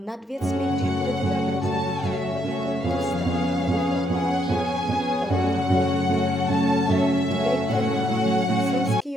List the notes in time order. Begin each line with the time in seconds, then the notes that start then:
0.40 F#2 A3 C#4 F#4 C#5 F#5
0.69 C#3
0.82 F#2 A3 C#4 F#4 C#5
0.97 A3
1.21 F#2 A3 C#4 F#4 C#5
1.51 C#5
1.62 F#2 A3 C#4 F#4 C#5 A5
1.78 A4
2.03 F#2 A3 C#4 F#4 C#5 E5
2.31 C#4
2.42 F#2 A3 C#4 F#4 C#5
2.59 A3
2.84 F2 B3 C#4 G#4 C#5 F5
3.13 F3
3.26 F2 B3 C#4 G#4 C#5
3.41 G#3
3.68 F2 B3 C#4 G#4 C#5
3.96 B4
4.08 F2 B3 C#4 G#4 C#5 F#5
4.23 G#4
4.49 F2 B3 C#4 G#4 C#5 G#5
4.75 B4
4.89 F2 B3 C#4 G#4 C#5
5.02 C#4
5.30 F#2 A3 C#4 F#4 C#5 F#5
5.57 C#3
5.70 F#2 A3 C#4 F#4 C#5
5.84 F#3
6.09 F#2 A3 C#4 F#4 C#5
6.36 A4
6.49 F#2 A3 C#4 F#4 C#5 A5
6.63 F#4
6.88 F#2 A3 C#4 F#4 C#5 E5
7.17 A4
7.29 F#2 A3 C#4 F#4 C#5
7.44 C#4
7.69 A2 A3 C#4 F#4 C#5 F#5
7.97 A3
8.09 A2 A3 C#4 F#4 C#5
8.24 F#3
8.49 A2 A3 C#4 F#4 C#5
8.77 A4
8.87 A2 A3 C#4 F#4 C#5 G#5